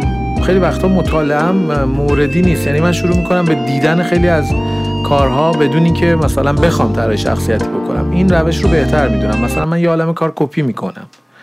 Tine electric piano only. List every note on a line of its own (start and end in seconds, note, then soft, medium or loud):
0.00 0.36 A#3 medium
0.00 0.38 C4 medium
0.00 1.41 D4 medium
0.00 0.38 D#4 medium
0.00 0.39 F#4 medium
0.00 0.46 G4 medium
0.36 1.08 A#3 medium
0.36 1.09 C4 medium
0.36 1.09 D#4 medium
0.36 0.44 F#4 medium
0.46 1.13 G4 medium
1.40 2.12 A#3 medium
1.40 2.12 D4 medium
1.40 2.13 D#4 medium
1.40 2.13 G4 medium
2.44 3.15 A#3 medium
2.44 3.16 D4 medium
2.44 3.16 F4 medium
2.44 2.51 G#4 medium
2.53 3.20 A4 medium
3.46 3.53 A3 soft
3.46 4.19 D4 medium
3.46 4.19 F4 medium
3.46 4.20 A4 medium
3.53 4.22 A#3 medium
4.50 4.52 A3 medium
4.50 5.24 A3 medium
4.50 5.23 D4 medium
4.50 5.23 F4 medium
4.56 5.25 A#3 medium
5.52 6.25 A#3 medium
5.52 6.25 D4 medium
5.52 6.26 F4 medium
5.52 6.26 A#4 medium
6.56 6.63 A3 medium
6.56 7.29 D4 medium
6.56 7.29 F4 medium
6.56 7.30 A4 loud
6.63 7.32 A#3 medium
7.60 8.32 A#3 medium
7.60 8.32 D4 medium
7.60 8.33 F4 medium
7.60 8.34 A4 medium
8.64 9.36 A#3 medium
8.64 9.36 C4 medium
8.64 9.37 D#4 medium
8.64 9.37 G4 medium